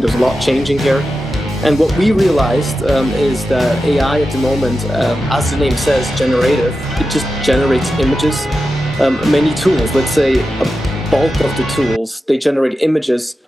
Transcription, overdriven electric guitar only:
0.07 C#2
0.64 C#2
0.77 D2
1.34 G#2
1.69 C#2
1.89 C#2
2.03 C#2
2.18 C#2
2.39 D2
2.74 C#2
2.88 G#2
3.59 E2
4.01 G#2
5.01 A2
5.21 D2
5.43 C#2
5.57 B2
5.72 C#2
6.13 C#2
6.28 C#2
6.42 E2
6.63 C#2
6.83 C#2
6.97 C#2
7.53 E2
8.02 C#2
8.25 C#2
8.53 D2
8.95 C#2
9.25 C#2
9.79 E2
10.15 C#2
10.37 A2
10.87 G#2
11.21 C#2
11.35 C#2
11.76 C#2
11.91 C#2

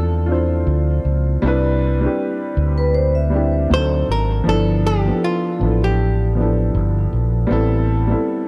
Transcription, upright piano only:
Already playing: F3 C4 D4 E4 F4 A4
0.26 C4 D4 F4
0.30 E4 C5
1.42 G3 C4 D4
1.46 E4 B4
2.01 G3 C4 D4 E4
2.06 G4
3.30 G3 C4 D4 E4
3.35 G4
3.70 F#3 C4 D4
3.74 D#4 A4
4.44 F3 B3 D4
4.48 E4 A4
5.06 F3 B3 D4
5.10 E4 A4
5.59 F3 B3 D4
5.63 E4 A4
6.35 F3 B3 D4
6.39 E4 A4
7.47 G3 B3 C4
7.51 E4 A4
8.07 G3 B3 C4
8.11 E4 A4

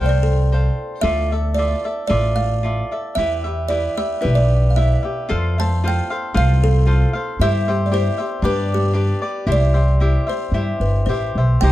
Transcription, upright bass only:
0.00 C2
1.03 D2
2.10 A1
3.17 E2
4.25 B1
5.31 F2
6.36 C2
7.40 G2
8.43 G2
9.47 C2
10.52 G2
10.80 G1
11.07 A1
11.35 B1
11.62 C2

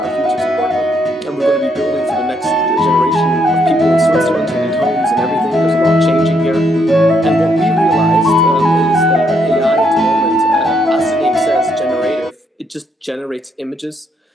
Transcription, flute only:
0.03 D#5
0.25 F#5
0.37 E5
0.59 F#5
0.70 D#5
1.39 C#5
1.61 D#5
1.75 D#5
2.09 G#5
2.13 F#5
2.42 A5
2.77 B5
3.10 B5
3.15 G#5
3.44 F#5
3.67 D#5
3.80 E5
4.14 B4
4.34 D#5
4.49 D#5
4.83 F#5
5.04 G#5
5.17 A5
5.37 F#5
5.51 E5
6.89 C#5
7.09 E5
7.23 F#5
7.28 E5
7.58 F#5
7.77 G#5
7.91 A5
8.25 B5 C#6
8.61 G#5 B5
8.94 F#5
9.15 D#5
9.29 E5
9.49 E5
9.62 E5
9.77 A5
9.84 G#5
9.98 A5
10.33 A5
10.53 G#5
10.65 F#5
10.86 E5
10.99 D#5
11.22 F#5
11.35 E5
11.55 F#5
11.68 D#5

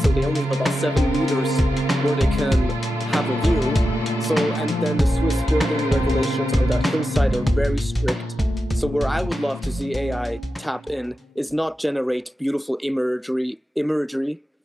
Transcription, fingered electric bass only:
4.99 A#1
5.48 C2
5.92 C2
6.54 A#1
7.16 A#1
7.47 G1
7.96 A#1
8.39 A#1
9.02 G1
9.63 G1
9.94 A#1
10.43 C2
10.87 C2
11.49 A#1
12.11 A#1

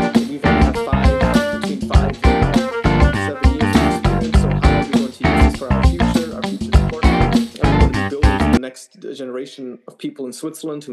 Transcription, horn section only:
0.00 D4 D5
0.44 D4 D5
0.75 A#3 A#4
1.04 C4 C5
1.33 D4 D5
2.25 A#3 A#4
2.42 D4 D5
2.54 C4 C5
2.71 A#3 A#4
3.01 D4 D5
3.33 C4 C5
3.45 A#3 A#4

